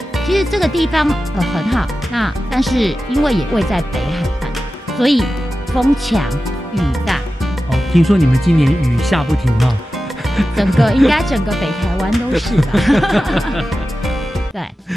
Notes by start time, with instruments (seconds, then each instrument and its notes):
Already playing: analog synth pad G4 C5 D#5 A#5
0.00 cross-stick, shaker
0.14 808-style bass A#1, synth keys D3 F3 A#3 D4, horn section F3 A#3 D4 F4, tenor saxophone D4, clean electric guitar F4 A#4, analog synth pad A#4 D5 F5 D6, cross-stick, low conga, shaker
0.32 low bongo
0.46 clean electric guitar G#4 C5, shaker
0.62 808-style bass A#1, synth keys D3 F3 A#3 D4, tenor saxophone C4, clean electric guitar G#4 C5, kick, shaker
0.77 clean electric guitar F4 A#4, high bongo, shaker
0.96 tenor saxophone D4
1.09 808-style bass G1, synth keys D3 F3 A#3 D4, tenor saxophone F4, clean electric guitar G#4 C5, high bongo, shaker
1.26 high bongo, shaker
1.40 synth keys D3 F3 A#3 D4, tenor saxophone D4, clean electric guitar F4 C5, low conga, shaker
1.72 808-style bass F1, clean electric guitar G4 A#4, kick, low bongo, shaker
1.89 synth keys D3 F3 A#3 D4, clean electric guitar G4 A#4, cross-stick, shaker
2.03 808-style bass A#1, kick, clap, high bongo, shaker
2.21 low bongo
2.35 808-style bass D#1, synth keys D#3 G3 A#3 D4, horn section G3 D#4 G4, clean electric guitar D#4 G4, analog synth pad D5 G5, low bongo, low conga, shaker
2.52 cross-stick, shaker
2.66 synth keys D#3 G3 A#3 D4, tenor saxophone C4, clean electric guitar G4 A#4, kick, cross-stick, low conga, shaker
2.84 low bongo
2.99 clean electric guitar G#4 C5, shaker
3.15 808-style bass D#1, synth keys D#3 G3 A#3 D4, tenor saxophone A#3, clean electric guitar G#4 C5, shaker
3.29 clean electric guitar G4 A#4, high bongo, shaker
3.48 tenor saxophone A#3
3.61 808-style bass D1, synth keys D#3 G3 A#3 D4, tenor saxophone C4, clean electric guitar G#4 C5, kick, cross-stick, high bongo, shaker
3.78 high bongo, shaker
3.93 synth keys D#3 G3 A#3 D4, tenor saxophone C4, clean electric guitar G4 C5, kick, low conga, shaker
4.24 808-style bass D#1, clean electric guitar G4 A#4, kick, low bongo, shaker
4.41 synth keys D#3 G3 A#3 D4, clean electric guitar G4 A#4, cross-stick, shaker
4.56 clean electric guitar G4 A#4, clap, high bongo, shaker
4.74 low bongo
4.88 synth keys D#3 G3 A#3 D4, tenor saxophone D4, clean electric guitar G#4 C5, low bongo, low conga, shaker
5.05 cross-stick, shaker
5.19 808-style bass G1, synth keys F3 G3 B3 D4, horn section B3 F4 G4 B4, tenor saxophone B3, clean electric guitar G4 A#4, analog synth pad B4 F5 D6, cross-stick, low conga, shaker
5.37 low bongo
5.52 clean electric guitar G4 B4, shaker
5.67 808-style bass F1, synth keys F3 G3 B3 D4, tenor saxophone A#3, clean electric guitar G4 B4, kick, shaker
5.82 clean electric guitar G4 A#4, high bongo, shaker
6.01 tenor saxophone B3
6.14 808-style bass F1, synth keys F3 G3 B3 D4, tenor saxophone D4, clean electric guitar G4 B4, high bongo, shaker
6.31 high bongo, shaker
6.45 synth keys F3 G3 B3 D4, clean electric guitar G4 B4, low conga, shaker
6.77 808-style bass D2, tenor saxophone A#3, clean electric guitar G4 A#4, kick, low bongo, shaker
6.94 synth keys F3 G3 B3 D4, clean electric guitar G4 A#4, cross-stick, shaker
7.08 808-style bass G1, tenor saxophone B3, clap, high bongo, shaker
7.26 low bongo
7.40 808-style bass B1, synth keys F3 G3 B3 D4, tenor saxophone D4, clean electric guitar D#4 G4, low bongo, low conga, shaker
7.58 cross-stick, shaker
7.72 808-style bass C2, synth keys D#3 G3 A#3 C4, horn section C4 D#4 G4 C5, tenor saxophone C4, clean electric guitar G4 A#4, analog synth pad A#4 D#5 G5 C6, kick, cross-stick, low conga, shaker
7.90 low bongo
8.04 clean electric guitar G#4 C5, shaker
8.20 808-style bass A#1, synth keys D#3 G3 A#3 C4, tenor saxophone A#3, clean electric guitar G#4 C5, shaker
8.35 clean electric guitar G4 A#4, high bongo, shaker
8.54 tenor saxophone A#3
8.66 808-style bass C2, synth keys D#3 G3 A#3 C4, tenor saxophone C4, clean electric guitar G#4 C5, kick, cross-stick, high bongo, shaker
8.84 high bongo, shaker
8.98 synth keys D#3 G3 A#3 C4, tenor saxophone C4, clean electric guitar G4 C5, kick, low conga, shaker
9.30 808-style bass C2, clean electric guitar G4 A#4, kick, low bongo, shaker
9.47 synth keys D#3 G3 A#3 C4, clean electric guitar G4 A#4, cross-stick, shaker
9.61 clean electric guitar G4 A#4, clap, high bongo, shaker
9.79 low bongo
9.92 synth keys D#3 G3 A#3 C4, tenor saxophone D#4, clean electric guitar G#4 C5, low bongo, low conga, shaker
10.10 cross-stick, shaker
10.24 808-style bass A#1, synth keys D3 F3 A#3 D4, horn section A#3 D4 F4 A#4, tenor saxophone D4, clean electric guitar F4 A#4, analog synth pad D5 F5 D6, cross-stick, low conga, shaker
10.42 low bongo
10.57 clean electric guitar G#4 C5, shaker
10.73 808-style bass A#1, synth keys D3 F3 A#3 D4, tenor saxophone C4, clean electric guitar G#4 C5, kick, shaker
10.87 clean electric guitar F4 A#4, high bongo, shaker
11.06 tenor saxophone D4
11.19 808-style bass G1, synth keys D3 F3 A#3 D4, tenor saxophone F4, clean electric guitar G#4 C5, high bongo, shaker
11.36 high bongo, shaker
11.50 synth keys D3 F3 A#3 D4, tenor saxophone D4, clean electric guitar F4 C5, low conga, shaker
11.82 808-style bass F1, clean electric guitar G4 A#4, kick, low bongo, shaker
11.99 synth keys D3 F3 A#3 D4, clean electric guitar G4 A#4, cross-stick, shaker
12.13 808-style bass A#1, kick, clap, high bongo, shaker
12.31 low bongo
12.45 808-style bass D#1, synth keys D#3 G3 A#3 D4, horn section G3 D#4 G4, clean electric guitar D#4 G4, analog synth pad D5 G5 D6, low bongo, low conga, shaker
12.63 cross-stick, shaker
12.77 synth keys D#3 G3 A#3 D4, tenor saxophone C4, clean electric guitar G4 A#4, kick, cross-stick, low conga, shaker
12.95 low bongo
13.09 clean electric guitar G#4 C5, shaker
13.25 808-style bass D#1, synth keys D#3 G3 A#3 D4, tenor saxophone A#3, clean electric guitar G#4 C5, shaker
13.40 clean electric guitar G4 A#4, high bongo, shaker
13.59 tenor saxophone A#3
13.72 808-style bass D1, synth keys D#3 G3 A#3 D4, tenor saxophone C4, clean electric guitar G#4 C5, kick, cross-stick, high bongo, shaker
13.89 high bongo, shaker
14.03 synth keys D#3 G3 A#3 D4, tenor saxophone C4, clean electric guitar G4 C5, kick, low conga, shaker
14.35 808-style bass D#1, clean electric guitar G4 A#4, kick, low bongo, shaker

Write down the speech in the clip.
其实这个地方呃很好，那但是因为也位在北海岸，所以风强雨大，哦，听说你们今年雨下不停哈，整个应该整个北台湾都是吧？对。